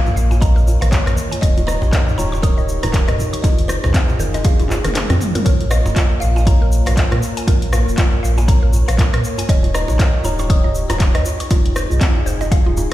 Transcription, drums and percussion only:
0.06 djembe tone, low conga, shaker
0.16 muted conga, high conga, shaker
0.31 djembe slap, djembe tone, shaker
0.42 kick, closed hi-hat, shaker
0.57 muted conga, shaker
0.67 djembe tone, shaker
0.82 cross-stick, closed hi-hat, high conga, shaker
0.92 kick, clap, closed hi-hat, djembe tone, shaker
1.06 cross-stick, closed hi-hat, low conga, shaker
1.16 high conga, shaker
1.32 closed hi-hat, muted conga, djembe tone, shaker
1.42 kick, closed hi-hat, shaker
1.57 closed hi-hat, high conga, djembe tone, shaker
1.67 cross-stick, muted conga, shaker
1.82 djembe slap, low conga, shaker
1.93 kick, clap, closed hi-hat, djembe tone, shaker
2.07 low conga, shaker
2.18 muted conga, djembe tone, high conga, shaker
2.33 djembe slap, shaker
2.43 kick, closed hi-hat, shaker
2.58 muted conga, djembe tone, shaker
2.69 shaker
2.83 cross-stick, closed hi-hat, djembe slap, djembe tone, high conga, shaker
2.94 kick, clap, closed hi-hat, shaker
3.08 cross-stick, closed hi-hat, low conga, shaker
3.18 high conga, djembe tone, low conga, shaker
3.33 closed hi-hat, muted conga, shaker
3.44 kick, closed hi-hat, djembe slap, djembe tone, shaker
3.58 closed hi-hat, high conga, shaker
3.69 cross-stick, muted conga, shaker
3.84 cross-stick, djembe slap, djembe tone, low conga, shaker
3.94 kick, clap, closed hi-hat, shaker
4.09 djembe tone, low conga, shaker
4.20 muted conga, high conga, shaker
4.34 closed hi-hat, djembe slap, shaker
4.44 kick, closed hi-hat, high tom, djembe tone, shaker
4.60 closed hi-hat, high tom, muted conga, shaker
4.70 clap, djembe tone, shaker
4.85 cross-stick, closed hi-hat, mid tom, high conga, shaker
4.95 clap, closed hi-hat, mid tom, muted conga, high conga, shaker
5.10 cross-stick, closed hi-hat, djembe tone, low conga, shaker
5.21 mid tom, high conga, shaker
5.35 closed hi-hat, mid tom, muted conga, djembe tone, shaker
5.46 kick, closed hi-hat, shaker
5.60 closed hi-hat, djembe tone
5.71 cross-stick, shaker
5.86 djembe slap, djembe tone, shaker
5.96 kick, clap, closed hi-hat, shaker
6.21 djembe tone, shaker
6.36 djembe slap, shaker
6.47 kick, closed hi-hat, djembe tone, shaker
6.72 shaker
6.86 cross-stick, closed hi-hat, djembe slap, djembe tone, shaker
6.97 kick, clap, closed hi-hat, shaker
7.11 cross-stick, closed hi-hat, djembe tone
7.23 shaker
7.37 closed hi-hat, shaker
7.47 kick, closed hi-hat, djembe slap, djembe tone, shaker
7.62 closed hi-hat
7.73 cross-stick, djembe tone, shaker
7.89 shaker
7.98 kick, clap, closed hi-hat, shaker
8.12 djembe tone
8.24 shaker
8.38 djembe slap, djembe tone, shaker
8.48 kick, closed hi-hat, shaker
8.73 djembe tone, shaker
8.88 cross-stick, closed hi-hat, shaker
8.98 kick, clap, closed hi-hat, djembe tone, shaker
9.14 cross-stick, closed hi-hat
9.24 shaker
9.38 closed hi-hat, djembe tone, shaker
9.49 kick, closed hi-hat, shaker
9.63 closed hi-hat, djembe tone
9.74 cross-stick, shaker
9.88 djembe slap, shaker
9.99 kick, clap, closed hi-hat, djembe tone, shaker
10.24 djembe tone, shaker
10.39 djembe slap, shaker
10.50 kick, closed hi-hat, shaker
10.64 djembe tone
10.75 shaker
10.90 cross-stick, closed hi-hat, djembe slap, djembe tone, shaker
11.00 kick, clap, closed hi-hat, shaker
11.15 cross-stick, closed hi-hat
11.25 djembe tone, shaker
11.40 closed hi-hat, shaker
11.50 kick, closed hi-hat, djembe slap, djembe tone, shaker
11.66 closed hi-hat
11.76 cross-stick, shaker
11.90 djembe tone, shaker
12.01 kick, clap, closed hi-hat, shaker
12.16 djembe tone
12.27 shaker
12.41 djembe slap, shaker
12.51 kick, closed hi-hat, djembe tone, shaker
12.77 djembe tone, shaker

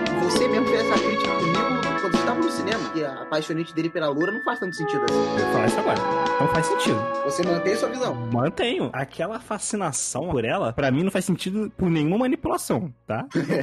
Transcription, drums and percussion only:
0.06 kick, closed hi-hat
0.22 closed hi-hat
0.36 kick, closed hi-hat
0.51 closed hi-hat
0.66 closed hi-hat, muted conga
0.80 closed hi-hat
0.95 snare, high conga
1.24 kick, closed hi-hat, muted conga, low conga
1.39 snare, closed hi-hat
1.53 kick, closed hi-hat, muted conga
1.83 kick, closed hi-hat
1.98 closed hi-hat
2.13 snare, high conga
2.29 high conga
2.42 closed hi-hat
2.58 closed hi-hat
2.72 kick, crash
5.08 kick, crash
5.38 closed hi-hat, muted conga
5.52 closed hi-hat
5.67 snare, high conga
5.81 closed hi-hat
5.96 kick, closed hi-hat, muted conga, low conga
6.11 closed hi-hat
6.25 kick, closed hi-hat, muted conga
6.55 kick, closed hi-hat, muted conga
6.70 closed hi-hat
6.85 snare, high conga
7.00 high conga
7.14 closed hi-hat
7.29 closed hi-hat
7.43 kick, snare
7.73 snare, muted conga
8.02 high tom, high conga
8.32 high tom, muted conga, low conga
8.61 mid tom, muted conga, low conga
8.75 mid tom
8.90 mid tom, muted conga
9.05 mid tom
9.19 mid tom, high conga
9.34 floor tom, high conga
9.49 floor tom
9.64 floor tom

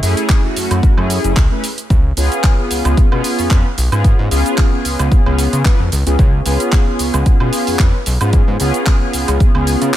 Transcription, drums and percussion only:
0.03 open hi-hat, cabasa
0.17 closed hi-hat, cabasa
0.29 kick, clap, closed hi-hat, cabasa
0.56 open hi-hat, cabasa
0.71 closed hi-hat, cabasa, high woodblock
0.83 kick, closed hi-hat, cabasa
0.98 high woodblock
1.10 open hi-hat, cabasa
1.24 closed hi-hat, cabasa
1.37 kick, clap, closed hi-hat, cabasa
1.64 open hi-hat, cabasa
1.78 closed hi-hat, cabasa
1.90 kick, closed hi-hat, cabasa
2.17 open hi-hat, cabasa
2.32 closed hi-hat, cabasa
2.44 kick, clap, closed hi-hat, cabasa
2.71 open hi-hat, cabasa
2.85 closed hi-hat, cabasa, high woodblock
2.97 kick, closed hi-hat, cabasa
3.12 high woodblock
3.24 open hi-hat, cabasa
3.39 open hi-hat, cabasa
3.51 kick, clap, closed hi-hat, cabasa
3.78 open hi-hat, cabasa
3.92 closed hi-hat, cabasa, high woodblock
4.04 kick, closed hi-hat, cabasa
4.31 open hi-hat, cabasa
4.46 closed hi-hat, cabasa
4.58 kick, clap, closed hi-hat, cabasa
4.85 open hi-hat, cabasa
4.99 closed hi-hat, cabasa, high woodblock
5.12 kick, closed hi-hat, cabasa
5.26 high woodblock
5.38 open hi-hat, cabasa
5.53 closed hi-hat, cabasa
5.65 kick, clap, closed hi-hat, cabasa
5.92 open hi-hat, cabasa
6.07 closed hi-hat, cabasa
6.19 kick, closed hi-hat, cabasa
6.46 open hi-hat, cabasa
6.60 closed hi-hat, cabasa
6.72 kick, clap, closed hi-hat, cabasa
6.99 open hi-hat, cabasa
7.14 closed hi-hat, cabasa, high woodblock
7.26 kick, closed hi-hat, cabasa
7.40 high woodblock
7.53 open hi-hat, cabasa
7.67 open hi-hat, cabasa
7.79 kick, clap, closed hi-hat, cabasa
8.06 open hi-hat, cabasa
8.21 closed hi-hat, cabasa, high woodblock
8.33 kick, closed hi-hat, cabasa
8.60 open hi-hat, cabasa
8.74 closed hi-hat, cabasa
8.86 kick, clap, closed hi-hat, cabasa
9.13 open hi-hat, cabasa
9.28 closed hi-hat, cabasa, high woodblock
9.40 kick, closed hi-hat, cabasa
9.55 high woodblock
9.67 open hi-hat, cabasa
9.82 closed hi-hat, cabasa

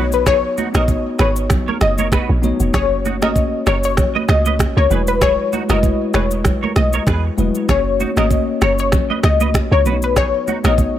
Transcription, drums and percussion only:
0.12 shaker
0.26 finger snap, kick, cross-stick, low conga, shaker
0.58 high conga, shaker
0.74 finger snap, cross-stick, high conga, shaker
0.88 kick, shaker
1.19 finger snap, cross-stick, shaker
1.36 shaker
1.50 finger snap, kick, cross-stick, low conga, shaker
1.68 high conga
1.81 finger snap, cross-stick, shaker
1.98 high conga, shaker
2.12 finger snap, kick, cross-stick, shaker
2.43 high conga, low conga, shaker
2.60 shaker
2.74 finger snap, kick, cross-stick, low conga, shaker
3.05 high conga, shaker
3.22 finger snap, cross-stick, high conga, shaker
3.36 kick, shaker
3.66 finger snap, cross-stick, shaker
3.84 shaker
3.97 finger snap, kick, cross-stick, low conga, shaker
4.16 high conga
4.29 finger snap, cross-stick, shaker
4.46 high conga, shaker
4.59 finger snap, kick, cross-stick, shaker
4.91 high conga, low conga, shaker
5.07 shaker
5.21 finger snap, kick, cross-stick, low conga, shaker
5.53 high conga, shaker
5.69 finger snap, cross-stick, high conga, shaker
5.83 kick, shaker
6.14 finger snap, cross-stick, high conga, shaker
6.31 shaker
6.44 finger snap, kick, cross-stick, low conga, shaker
6.63 high conga
6.76 finger snap, cross-stick, high conga, shaker
6.93 high conga, shaker
7.07 finger snap, kick, cross-stick, shaker
7.38 high conga, low conga, shaker
7.55 shaker
7.69 finger snap, kick, cross-stick, low conga, shaker
8.00 high conga, shaker
8.17 finger snap, cross-stick, high conga, shaker
8.31 kick, shaker
8.61 finger snap, cross-stick, shaker
8.78 shaker
8.92 finger snap, kick, cross-stick, low conga, shaker
9.10 high conga
9.23 finger snap, cross-stick, shaker
9.40 high conga, shaker
9.54 finger snap, kick, cross-stick, shaker
9.86 high conga, low conga, shaker
10.02 shaker
10.16 finger snap, kick, cross-stick, low conga, shaker
10.48 high conga, shaker
10.64 finger snap, cross-stick, high conga, shaker
10.78 kick, shaker

